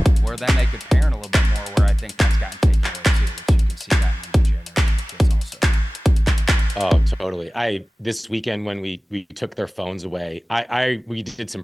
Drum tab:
HH |xxxxxx-xxx-xxxxx|xxxxxx-xxx-xxxxx|xxxxxx-xxx-xxxxx|xxxxxx-xxxxxxxxx|
CP |----x-------x---|----x-----x-x---|----x-------x---|----x-----x-x---|
BD |o---o---o---o---|o---o---o---o---|o---o---o---o---|o---o---o-o-o---|

HH |----------------|----------------|
CP |----------------|----------------|
BD |o---------------|----------------|